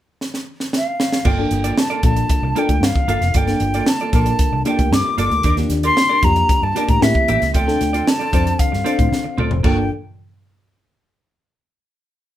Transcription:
0.21 snare
0.34 snare
0.60 snare
0.73 F5, snare
1.00 snare
1.12 snare
1.25 G1 A#3 F4 A4 D5 G5, kick, crash
1.39 A#3 D4 F4 A4, muted clean electric guitar stroke
1.51 G1, muted clean electric guitar stroke, closed hi-hat
1.64 A#3 F4 A4 D5, closed hi-hat
1.78 A5, muted clean electric guitar stroke, snare
1.90 A#3 F4 A4 D5, closed hi-hat
2.03 A#1 A#3 D4 F4 A4 A5, muted clean electric guitar stroke, kick, closed hi-hat
2.16 muted clean electric guitar stroke, closed hi-hat
2.29 muted clean electric guitar stroke, kick, closed hi-hat
2.42 C2, muted clean electric guitar stroke
2.56 A#3 D4 F4 A4 D5 G5, closed hi-hat
2.69 D2, muted clean electric guitar stroke, kick, closed hi-hat
2.81 G2, snare
2.85 F5
2.95 muted clean electric guitar stroke, kick
3.08 G1 A#3 F4 A4 F5, closed hi-hat
3.21 F1, muted clean electric guitar stroke, snare, closed hi-hat
3.34 G1 A#3 F4 A4 D5 G5, kick, closed hi-hat
3.47 A#3 D4 F4 A4, snare, closed hi-hat
3.60 G1, muted clean electric guitar stroke, closed hi-hat
3.74 A#3 F4 A4 D5, closed hi-hat
3.86 A5, muted clean electric guitar stroke, snare
4.00 A#3 F4 A4 D5, closed hi-hat
4.13 A#1 A#3 D4 F4 A4 A#4 D5 A5, kick, closed hi-hat
4.26 muted clean electric guitar stroke, closed hi-hat
4.39 kick, closed hi-hat
4.52 C2, muted clean electric guitar stroke
4.65 A#3 D4 F4 G4 A4 D5 G5, closed hi-hat
4.79 D2, muted clean electric guitar stroke, kick, closed hi-hat
4.91 G2 D6, snare
5.05 muted clean electric guitar stroke
5.18 G1 A#3 F4 A4 D5 D6, closed hi-hat
5.31 D2, muted clean electric guitar stroke, closed hi-hat
5.43 D#2 D4 G4 A#4 D5, kick, closed hi-hat
5.57 A#3 D4 F4 G4, muted clean electric guitar stroke, snare, closed hi-hat
5.69 D#2, muted clean electric guitar stroke, snare, closed hi-hat
5.83 D4 G4 A#4 D5 C6, closed hi-hat
5.97 muted clean electric guitar stroke, snare
6.09 D4 G4 A#4 D5
6.23 F2 A#3 D4 F4 G4 A#5, muted clean electric guitar stroke, kick, closed hi-hat
6.36 muted clean electric guitar stroke, closed hi-hat
6.49 muted clean electric guitar stroke, kick, closed hi-hat
6.62 G2 A5, muted clean electric guitar stroke
6.75 A#3 D4 F4 G4 A#4 D5, closed hi-hat
6.88 A2 A#5, muted clean electric guitar stroke, kick, closed hi-hat
7.01 A2 A#3 C#4 E4 G4 E5, snare
7.15 muted clean electric guitar stroke, kick
7.28 A1 A#3 E4 G4 E5, closed hi-hat
7.42 C#2, muted clean electric guitar stroke, snare, closed hi-hat
7.54 D2 C4 F4 A4 D5 G5, kick, closed hi-hat
7.67 C4 D4 F4 A4, snare
7.80 D2, muted clean electric guitar stroke, snare, closed hi-hat
7.93 C4 F4 A4 D5, closed hi-hat
8.07 A5, muted clean electric guitar stroke, snare
8.19 C4 F4 A4 D5, closed hi-hat
8.33 F2 C4 D4 F4 A4 C5 D5, kick, closed hi-hat
8.47 muted clean electric guitar stroke, closed hi-hat
8.59 F5, kick, closed hi-hat
8.72 G2, muted clean electric guitar stroke, snare
8.84 C4 D4 F4 A4 C5 D5, closed hi-hat
8.98 A2, muted clean electric guitar stroke, kick, closed hi-hat
9.12 D3, snare
9.24 muted clean electric guitar stroke
9.38 D2 C4 F4 A4 D5, mid tom
9.51 F1, muted clean electric guitar stroke, floor tom
9.63 G1 A#3 D4 F4 A4 D5 G5, kick, china

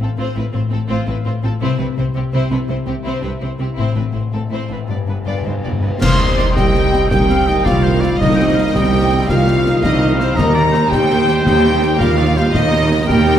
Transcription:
Already playing: A2 C4 C5
0.00 A1 A2 C4 A4 F5
0.18 A1 A2 C4 F4 C5
0.35 A1 A2 C4 E4 F4 B4
0.52 A1 A2 C4 F4 C5
0.70 A1 A2 C4 A4
0.88 A1 A2 C4 F4 C5
1.06 A1 A2 C4 E4 B4 F5
1.25 A1 A2 C4 F4 C5
1.42 A1 A2 C4 F4 A4
1.61 C2 C3 C4 E4 C5
1.78 C2 C3 C4 D4 B4
1.98 C2 C3 C4 E4 C5
2.15 C2 C3 C4 G4 E5
2.33 C2 C3 C4 E4 C5
2.51 C2 C3 C4 D4 E4 B4
2.68 C2 C3 G3 C4 E4 C5
2.87 C2 C3 C4 G4
3.04 C2 C3 C4 E4 C5
3.21 C2 C3 C4 D4 B4 E5
3.40 C2 C3 C4 E4 C5
3.59 C2 C3 C4 E4 G4
3.75 A1 A2 C4 E4
3.80 C5
3.95 A1 A2 C4 D4 B4
4.14 A1 A2 C4 E4 C5
4.32 A1 A2 C4 A4 E5
4.50 A1 A2 C4 E4 C5
4.69 A1 A2 C4 D4 E4 B4
4.88 G1 G2 B3 F4 D5
4.97 G2
5.05 G1 G2 B3 D4
5.10 G2 B4
5.19 G2
5.25 G1 G2 B3 F4 B4 D5
5.34 G2
5.41 G2 D#4 F5
5.46 G1 G2 B3 C5
5.57 G2
5.63 G1 G2 B3 F4 D5
5.72 G2
5.80 G1 G2 B3 D4 B4
5.88 G2
6.01 C2 C3 D#3 D#4 C5 F5 C6, concert bass drum, snare, crash
6.11 G3
6.19 G3 C4 D#4 D#5
6.29 G4
6.37 D#3 D#4 D5 D#5, snare
6.46 G4
6.55 C2 G3 C4 G4 D#5 G5, concert bass drum, snare
6.65 D#6
6.74 D#3 D#4 G5, snare
6.84 D#6
6.91 G3 C4 G5, snare
7.10 C2 D#3 D#4 G4 G5, concert bass drum, snare
7.20 D#5
7.29 G3 C4 G4 F5, snare
7.38 G3
7.47 D#3 D#4 D#5, snare
7.57 G3
7.64 C2 G3 C4 D#4 F4 D5 F5, concert bass drum, snare
7.75 G3
7.83 D#3 D#4 C5
7.94 G3
8.00 G3 C4 D#4 D5, snare
8.12 G3
8.19 C2 C3 D#3 D#4 D#5, concert bass drum, snare
8.36 G3 G5
8.40 C4
8.49 G4
8.54 F5
8.58 D#3 D#4 D#5
8.67 G4
8.73 C2 G3 C4 G4 D#5 G5, concert bass drum, snare
8.85 D#6
8.93 D#3 D#4 G5
9.13 G3 C4
9.20 D#6
9.29 C2 D#3 D#4 F4 F5 G5, concert bass drum, snare
9.38 D#5
9.47 G3 C4 G4, snare
9.57 G3
9.66 D#3 D#4, snare
9.76 G3
9.83 C2 G3 C4 D#4 D#5, concert bass drum, snare
9.93 G3
10.00 D#3 D#4
10.11 G3
10.18 G3 C4 D#4 C5, snare
10.29 G3
10.37 D#2 D#3 A#3 D#4 A#4 D#5 A#5, concert bass drum, snare, crash
10.48 D#4
10.54 G3 A#3 G4 D5
10.66 G4
10.72 A#3 D#4 C5 D#5, snare
10.83 A#4
10.90 D#2 G3 G4 G5, concert bass drum, snare
11.02 D#6
11.09 A#3 D#4 G5, snare
11.20 D#6
11.27 G3 G4 G5, snare
11.37 D#6
11.45 D#2 A#3 D#4 G4 G5, concert bass drum, snare
11.56 D#5
11.63 G3 G4, snare
11.74 D#4
11.81 A#3 D#4, snare
11.93 D#4
11.98 D#2 G3 A#3 F4 G4 A#4 F5, concert bass drum, snare
12.10 D#4
12.16 A#3 D#4 D5
12.28 D#4
12.35 G3 A#3 G4 C5, snare
12.46 D#4
12.53 D#2 D#3 A#3 D#4 D#5, concert bass drum, snare
12.64 A#3
12.70 G3 D#4 G4
12.82 G4
12.88 A#3 D#4
13.00 A#4
13.07 D#2 G3 G4 A#4 G5, concert bass drum, snare
13.18 D#6
13.25 A#3 D#4
13.35 D#6

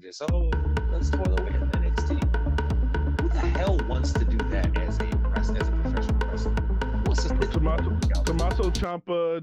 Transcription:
0.28 D4, kick
0.41 F4
0.53 D2 F4, cross-stick
0.65 D2 A4
0.77 A4, kick, cross-stick
0.89 A4
1.01 D2 D4
1.13 D4, cross-stick
1.25 D4, kick
1.37 F5, cross-stick
1.49 C2 D4
1.62 D4
1.74 A4, kick, cross-stick
1.86 A4
1.98 D2 F4, cross-stick
2.10 D4
2.22 D4, kick
2.34 F5, cross-stick
2.46 D2 D4
2.58 D2 D4, cross-stick
2.70 A4, kick
2.83 C4
2.94 D2 F4, cross-stick
3.07 D4
3.19 D4, kick, cross-stick
3.31 F5
3.43 C2 F4
3.55 D4, cross-stick
3.67 A4, kick
3.79 C4, cross-stick
3.91 D2 F4
4.04 D4
4.15 A3, kick, cross-stick
4.28 C4
4.40 A1 C4, cross-stick
4.52 A1 E4
4.64 E4, kick
4.76 E4, cross-stick
4.88 A1 A3
5.00 A3, cross-stick
5.12 A3, kick
5.24 C5
5.36 G1 A3, cross-stick
5.49 A3
5.60 E4, kick, cross-stick
5.73 E4
5.85 A1 C4
5.97 A3, cross-stick
6.09 A3, kick
6.21 C5, cross-stick
6.33 A1 A3
6.45 A1 A3
6.57 E4, kick, cross-stick
6.70 G3
6.82 A1 C4, cross-stick
6.94 A3
7.06 A3, kick
7.18 C5, cross-stick
7.30 G1 C4
7.42 A3, cross-stick
7.54 E4, kick
7.66 G3
7.78 E2 C4, cross-stick
7.91 A3
8.03 A#3, kick, closed hi-hat
8.15 D4, closed hi-hat
8.27 A#1 D4, cross-stick, closed hi-hat
8.39 A#1 G4, closed hi-hat
8.51 F4, kick, cross-stick, closed hi-hat
8.63 G4, closed hi-hat
8.75 A#1 A#3, closed hi-hat

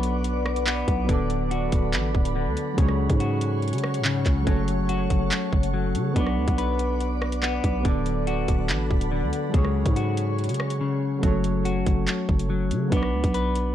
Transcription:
Already playing: B1 F#3 B3 D4 B4 D5 F#5 D6
0.03 closed hi-hat
0.24 closed hi-hat
0.46 cross-stick
0.56 closed hi-hat
0.67 B3, clap
0.88 B1, kick, closed hi-hat
1.05 F#3 B3
1.09 D1 D3 D4 A4 F#5 B5, kick, closed hi-hat
1.13 D5
1.30 closed hi-hat
1.51 F#4, closed hi-hat
1.72 D1, kick, closed hi-hat
1.93 A1, clap, closed hi-hat
2.15 D1, kick
2.25 closed hi-hat
2.36 D3
2.46 D2
2.57 closed hi-hat
2.73 F#3 G#3
2.78 C#2 C#3 C#4 G#4 C#5 C#6, kick, closed hi-hat
2.82 C#5
2.88 cross-stick
3.10 G#2, kick, closed hi-hat
3.20 F#4, closed hi-hat
3.41 closed hi-hat
3.62 closed hi-hat
3.68 closed hi-hat
3.73 C#3, closed hi-hat
3.78 closed hi-hat
3.84 cross-stick
3.94 closed hi-hat
3.99 G#2
4.05 C#3, clap
4.26 C#2, kick, clap, closed hi-hat
4.42 F#3 A3
4.47 F#1 F#3 C#4 A4, kick, closed hi-hat
4.51 C#5
4.68 closed hi-hat
4.89 F#4, closed hi-hat
5.10 F#1, kick, closed hi-hat
5.31 clap, closed hi-hat
5.53 F#1, kick
5.63 closed hi-hat
5.74 F#3
5.95 C#3, closed hi-hat
6.12 F#3 B3
6.16 B1 B3 D4 B4 D5 D6, kick, closed hi-hat
6.20 D5
6.27 cross-stick
6.37 D2
6.48 B1, kick, closed hi-hat
6.58 B4, closed hi-hat
6.79 closed hi-hat
7.00 closed hi-hat
7.22 cross-stick
7.32 closed hi-hat
7.43 B3, clap
7.64 B1, kick, closed hi-hat
7.80 F#3 B3
7.85 D1 D3 D4 A4 F#5 B5, kick, closed hi-hat
7.89 D5
8.06 closed hi-hat
8.27 F#4, closed hi-hat
8.48 D1, kick, closed hi-hat
8.69 A1, clap, closed hi-hat
8.91 D1, kick
9.01 closed hi-hat
9.12 D3
9.22 D2
9.33 closed hi-hat
9.49 F#3 G#3
9.54 C#2 C#3 C#4 G#4 C#5 C#6, kick, closed hi-hat
9.58 C#5
9.65 cross-stick
9.86 G#2, kick, closed hi-hat
9.96 F#4, closed hi-hat
10.17 closed hi-hat
10.38 closed hi-hat
10.44 closed hi-hat
10.49 C#3, closed hi-hat
10.54 closed hi-hat
10.60 cross-stick
10.70 closed hi-hat
10.81 C#3
11.19 F#3 A3
11.23 F#1 F#3 C#4 A4, kick, closed hi-hat
11.28 C#5
11.44 closed hi-hat
11.65 F#4, closed hi-hat
11.86 F#1, kick, closed hi-hat
12.08 clap, closed hi-hat
12.29 F#1, kick
12.39 closed hi-hat
12.50 F#3
12.71 C#3, closed hi-hat
12.88 F#3 B3
12.92 B1 B3 D4 B4, kick, closed hi-hat
12.97 D5
13.03 cross-stick
13.13 D2
13.24 B1, kick, closed hi-hat
13.34 B4, closed hi-hat
13.55 closed hi-hat

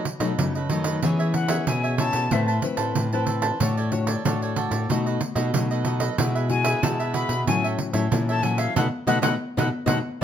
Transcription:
Already playing: B2
0.05 muted cavaquinho stroke, pandeiro
0.20 B2 F#3 A3 D#4 A4 B4 D#5, pandeiro
0.38 F#2 C#3 F#3 A3 D#4, pandeiro
0.55 A4 B4 D#5, pandeiro
0.69 D#3 F#3 A3 D#4 A4 B4 D#5, pandeiro
0.84 A4 B4 D#5, pandeiro
1.02 E3 B3 C#4 E4 G#4 C#5 E5, pandeiro
1.19 G#4 C#5 E5, pandeiro
1.34 F#5, muted cavaquinho stroke, pandeiro
1.48 B3 C#4 G#4 C#5 E5, pandeiro
1.67 B2 E4 G#4 C#5 E5 G#5, pandeiro
1.83 G#4 C#5 E5, pandeiro
1.98 B3 C#4 E4 G#4 C#5 E5 A5, pandeiro
2.13 B2, pandeiro
2.31 A2 A3 C4 E4 A4 B4 C5 E5 A5, pandeiro
2.48 B4 C5 A5, pandeiro
2.62 C4 E4 B4, muted cavaquinho stroke, pandeiro
2.77 A2 B4 C5 A5, pandeiro
2.95 A2 E3, pandeiro
3.12 C4 E4 B4 C5 A5, pandeiro
3.27 A4 B4 C5 A5, pandeiro
3.42 B4 C5 A5, pandeiro
3.60 A2 A3 D4 F#4 A4 C#5 D5, pandeiro
3.77 A4 C#5 D5, pandeiro
3.92 D4 F#4 C#5, muted cavaquinho stroke, pandeiro
4.07 A4 C#5 D5, pandeiro
4.25 A2 A3 D4 F#4 A4 C#5 D5, pandeiro
4.42 A4 C#5 D5, pandeiro
4.56 F#4 A4 C#5 D5, pandeiro
4.71 A2, pandeiro
4.89 B2 A3 D#4 F#4 A4 B4 D#5, pandeiro
5.06 A4 B4 D#5, pandeiro
5.21 muted cavaquinho stroke, pandeiro
5.35 B2 A3 D#4 F#4 A4 B4 D#5, pandeiro
5.54 B2 F#3 A3 D#4 F#4, pandeiro
5.71 A4 B4 D#5, pandeiro
5.85 A3 D#4 F#4 A4 B4 D#5, pandeiro
6.00 A4 B4 D#5, pandeiro
6.18 B2 G#3 E4 F#4 G#4 B4 E5, pandeiro
6.35 G#4 B4 E5, pandeiro
6.49 G#3 E4 F#4 G#5, muted cavaquinho stroke, pandeiro
6.64 G#4 B4 E5, pandeiro
6.82 B2 G#3 E4 F#4 G#4 B4 E5 A5, pandeiro
7.00 G#4 B4 E5, pandeiro
7.14 F#4 G#4 B4 E5 B5, pandeiro
7.29 B2, pandeiro
7.47 A2 F#3 C#4 E4 F#4 A4 C#5 E5 G#5, pandeiro
7.64 A4 C#5 E5, pandeiro
7.79 muted cavaquinho stroke, pandeiro
7.93 A2 F#3 C#4 E4 A4 C#5 E5, pandeiro
8.11 A#2 E3 F#3 C#4 E4, pandeiro
8.29 A4 C#5 E5 A5, pandeiro
8.43 F#3 C#4 E4 F#4 A4 C#5 E5 G#5, pandeiro
8.58 A4 C#5 E5 F5, pandeiro
8.76 B2 A3 B3 D#4 A4 B4 D#5 F#5, pandeiro
9.07 B2 A3 B3 D#4 A4 B4 D#5 F#5, pandeiro
9.22 B2 A3 B3 D#4 A4 B4 D#5 F#5, pandeiro
9.57 B2 A3 B3 D#4 A4 B4 D#5 F#5, pandeiro
9.86 B2 A3 B3 D#4 A4 B4 D#5 F#5, pandeiro

